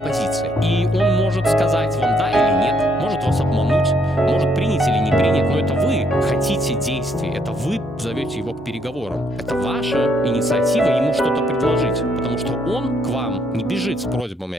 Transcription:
Already playing: A1 E3 C#4 G#4 C#5 D#5 E5 F#5
0.10 C#5
0.56 A1
1.00 D#5
1.45 D#3 G#4 C#5 E5
2.02 F#5
2.33 C#4 G#4 D#5 E5 G#5
2.79 D#5
3.26 F#1
3.70 D#5
4.17 C#4 F#4 A4 C#5 E5
4.80 F#5
5.11 F#1 G#3 A#3 C#4 F#4 A#4 C#5 E5
5.76 D#5
6.11 C#2 F#4 G#4 C#5
7.14 E3
8.13 D#4 F#4
9.09 B1
9.48 B3 G4 B4
9.92 D4 A4 C#5
10.35 B3
10.50 B4 D5
10.79 C#4 C#5 E5
11.19 B3 G4 B4
11.62 B1 E4 A4
12.02 B3
12.45 C#4
12.84 B3
13.26 C#4
13.65 B3
14.04 B1

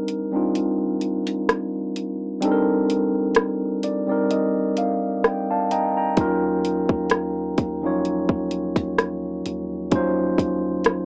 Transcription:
Already playing: G3 C4 D4 D#4 A#4
0.08 closed hi-hat
0.32 G3 C4 D4 D#4
0.36 F4
0.55 closed hi-hat
1.01 closed hi-hat
1.27 closed hi-hat
1.49 cross-stick, closed hi-hat
1.96 closed hi-hat
2.40 G3 C4 D4 D#4, closed hi-hat
2.45 A4
2.52 A#4
2.90 closed hi-hat
3.35 cross-stick, closed hi-hat
3.83 D5, closed hi-hat
4.07 G3 C4 D#4 D5
4.12 A#4
4.31 D#5, closed hi-hat
4.77 F5, closed hi-hat
5.24 G5, cross-stick, closed hi-hat
5.50 D5 F5 A5
5.71 D#5 G5 A#5, closed hi-hat
5.97 G5 A#5
6.17 D#2 F#3 C#4 D#4 F4, kick, closed hi-hat
6.21 A#4
6.65 closed hi-hat
6.89 D#2, kick
7.10 cross-stick, closed hi-hat
7.58 D#2, kick, closed hi-hat
7.82 F3 C#4 D#4 F4
7.87 F#3 C#5
8.05 closed hi-hat
8.29 D#2, kick
8.51 closed hi-hat
8.76 D#2, kick, closed hi-hat
8.98 cross-stick, closed hi-hat
9.46 D#2, closed hi-hat
9.91 D#2 F#3 C#4 D#4 F4, kick, closed hi-hat
9.95 C5
10.38 D#2, kick, closed hi-hat
10.85 cross-stick, closed hi-hat

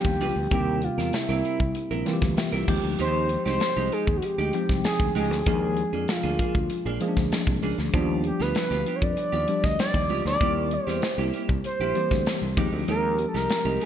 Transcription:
Already playing: F3 G3 B3 D4 G4
0.05 D#2, muted clean electric guitar stroke, kick
0.20 C#2 D4 F4 B4, open hi-hat
0.36 D2, muted clean electric guitar stroke
0.51 D#2 D3 G3 A#3 C4 E4 G4 A#4, kick, closed hi-hat
0.58 C3
0.82 F4, muted clean electric guitar stroke, closed hi-hat
0.98 E2 C4 E4 A#4, snare
1.13 E4, muted clean electric guitar stroke, snare, closed hi-hat
1.29 C2 C4 E4 A#4
1.45 C4 E4 A#4, closed hi-hat
1.60 C2, muted clean electric guitar stroke, kick
1.75 muted clean electric guitar stroke, closed hi-hat
1.91 A#1 C4 E4 A#4
2.06 E3 G3 A#3 C4 F4, muted clean electric guitar stroke, snare, closed hi-hat
2.13 G4
2.22 D2, muted clean electric guitar stroke, kick, snare
2.37 E5, muted clean electric guitar stroke, snare, closed hi-hat
2.52 C2 C4 E4 A#4
2.68 D#2 F3 G#3 C4 D#4 G4 G5, muted clean electric guitar stroke, kick, crash
2.84 D2, muted clean electric guitar stroke
2.99 D#2 G#3 D#4 G4 C5, closed hi-hat
3.29 muted clean electric guitar stroke, closed hi-hat
3.46 C2 G#3 D#4 G4 C5, snare
3.60 muted clean electric guitar stroke, snare, closed hi-hat
3.77 C2 G#3 D#4 G4
3.92 G#3 D#4 G4 G#4, closed hi-hat
4.07 D#2, muted clean electric guitar stroke, kick
4.17 F#4
4.22 G4, muted clean electric guitar stroke, closed hi-hat
4.38 D2 G#3 D#4 G4
4.53 F3 G#3 C4 D#4 G5, muted clean electric guitar stroke, closed hi-hat
4.69 C2, muted clean electric guitar stroke, kick, snare
4.84 G#4, snare, closed hi-hat
5.00 D2, muted clean electric guitar stroke, kick
5.15 C#2 G#3 D#4 G4 G#4, open hi-hat
5.31 D2, muted clean electric guitar stroke, snare
5.46 D#2 F3 G#3 A#3 D4 G#4, kick, closed hi-hat
5.77 muted clean electric guitar stroke, closed hi-hat
5.93 F2 A#3 D4 G#4
6.08 F4, muted clean electric guitar stroke, snare, closed hi-hat
6.23 D2 A#3 D4 G#4
6.39 A#3 D4 G#4, kick, closed hi-hat
6.55 D2, muted clean electric guitar stroke, kick
6.70 muted clean electric guitar stroke, closed hi-hat
6.85 A#1 A#3 D4 G#4
7.01 F3 G#3 A#3 C#4 G#4, muted clean electric guitar stroke, closed hi-hat
7.08 D4
7.17 D2, muted clean electric guitar stroke, kick, snare
7.32 snare, closed hi-hat
7.47 C2, muted clean electric guitar stroke, kick
7.62 C#2 A#3 D4 G#4, open hi-hat
7.78 D2, muted clean electric guitar stroke, snare
7.93 D#2 F3 G3 B3 D4 F4 G4, kick, closed hi-hat
8.01 G4
8.24 G4, muted clean electric guitar stroke, closed hi-hat
8.40 D2 B3 F4 G4 B4, snare
8.55 B4, muted clean electric guitar stroke, snare, closed hi-hat
8.71 D2 B3 F4 G4
8.86 B3 F4 G4, closed hi-hat
8.96 C#5
9.02 F2 D5, muted clean electric guitar stroke, kick
9.17 muted clean electric guitar stroke, closed hi-hat
9.32 D#2 B3 F4 G4
9.48 F3 G3 B3 D4 G4, muted clean electric guitar stroke, closed hi-hat
9.63 D2 D#5, muted clean electric guitar stroke, kick, snare
9.79 D5, snare, closed hi-hat
9.94 D#2, muted clean electric guitar stroke, kick
10.10 C#2 B3 F4 G4, open hi-hat
10.25 D2 D5, muted clean electric guitar stroke, snare
10.41 D#2 G3 A#3 C4 E4 G4, kick, closed hi-hat
10.71 C5, muted clean electric guitar stroke, closed hi-hat
10.87 E2 A#3 E4 G4, snare
11.02 muted clean electric guitar stroke, snare, closed hi-hat
11.18 C2 A#3 E4 G4
11.34 A#3 E4 G4, closed hi-hat
11.49 C2, muted clean electric guitar stroke, kick
11.64 C5, muted clean electric guitar stroke, closed hi-hat
11.80 A#1 A#3 E4 G4
11.95 E3 G3 A#3 C4 G4, muted clean electric guitar stroke, closed hi-hat
12.11 D2, muted clean electric guitar stroke, kick, snare
12.26 muted clean electric guitar stroke, snare, closed hi-hat
12.42 C2, muted clean electric guitar stroke
12.57 D#2 F3 G#3 C4 D#4 G4, kick, open hi-hat
12.73 D2 G#3 D#4 G4
12.88 D#2 G#3 D#4 G4 A#4, closed hi-hat
13.18 muted clean electric guitar stroke, closed hi-hat
13.29 A4
13.34 C2 G#3 D#4 G4 A#4, snare
13.50 muted clean electric guitar stroke, snare, closed hi-hat
13.65 C2 G#3 D#4 G4
13.80 G#3 D#4 G4, closed hi-hat

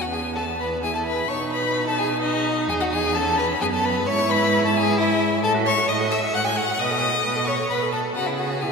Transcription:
Already playing: E2 B3
0.00 F#4 F#5
0.12 G#4 G#5
0.35 A4 A5
0.59 B4 B5
0.83 E4 G#4 G#5
0.95 A4 A5
1.04 B4 B5
1.28 B2 D#4 C#5 C#6
1.52 B4 B5
1.87 A4 A5
1.99 G#4 G#5
2.21 D#4 D#5
2.69 E2 G#4 G#5
2.80 F#4 F#5
2.91 G#4 G#5
3.15 C#4 A4 A5
3.37 B4 B5
3.61 F#2 B3 G#4 G#5
3.74 A4 A5
3.85 B4 B5
4.06 G#2 E4 C#5 C#6
4.30 B4 B5
4.65 A4 A5
4.76 G#4 G#5
4.98 E4 E5
5.43 A2 A4 A5
5.54 F#4
5.65 A4 C#5 C#6
5.77 F#4
5.88 A2 A4 D#5 D#6
6.00 F#4
6.11 A4 E5 E6
6.22 F#4
6.34 A2 A4 F#5 F#6
6.45 F#4 G#5 G#6
6.56 A4 F#5 F#6
6.68 F#4
6.79 B2 B4 D#5 D#6
6.90 A4
7.02 B4
7.14 A4
7.25 B2 B4
7.36 A4
7.47 B4 C#5 C#6
7.59 A4
7.69 B2 B4 B5
7.82 A4
7.92 A4 B4 A5
8.05 A4
8.15 C#3 F#4 G#4 F#5
8.26 E4 E5
8.38 F#4 F#5
8.61 B2 E4 G#4 G#5

